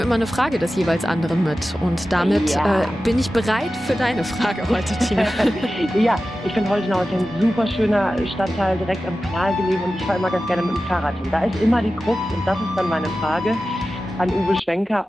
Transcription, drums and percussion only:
0.03 kick, ride
0.52 ride
0.80 snare, ride
1.28 ride
1.57 kick, ride
2.05 kick, ride
2.35 snare, ride
2.83 ride
3.11 kick, ride
3.60 ride
3.88 snare, ride
4.36 ride
4.64 kick, ride
5.12 kick, ride
5.40 snare, ride
5.88 ride
6.17 kick, ride
6.66 ride
6.94 snare, ride
7.41 ride
7.70 kick, ride
8.17 kick, ride
8.46 snare, ride
8.94 ride
9.23 kick, ride
9.71 ride
9.99 snare, ride
10.47 ride
10.76 kick, ride
11.24 kick, ride
11.53 snare, ride
12.00 ride
12.30 kick, ride
12.78 ride
13.05 snare, ride
13.53 ride
13.81 kick, ride
14.07 snare
14.28 kick, ride

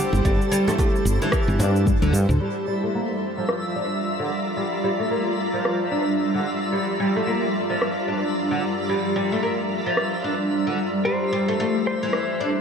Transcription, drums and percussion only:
0.13 high bongo, cabasa
0.25 kick, cabasa
0.41 cabasa
0.51 high conga, cabasa
0.68 low conga, cabasa
0.78 kick, low conga, cabasa
0.96 cabasa
1.06 cabasa
1.22 high bongo, high conga, cabasa
1.32 kick, cross-stick, cabasa
1.48 high conga, cabasa
1.60 high bongo, low conga, cabasa
1.76 cabasa
1.86 kick, high tom, cabasa
2.02 high tom, cabasa
2.14 cabasa
2.29 mid tom, cabasa
2.42 cabasa
2.68 cabasa
2.84 cabasa
3.22 cabasa
3.49 cross-stick
5.65 cross-stick
7.01 cabasa
7.55 cabasa
7.82 cross-stick, cabasa
8.10 cabasa
8.63 cabasa
9.17 cabasa
9.44 cabasa
9.71 cabasa
9.97 cross-stick, cabasa
10.25 cabasa
10.53 cabasa
10.79 cabasa
10.96 cabasa
11.87 cabasa
12.13 cross-stick, cabasa
12.41 cabasa
12.57 cabasa

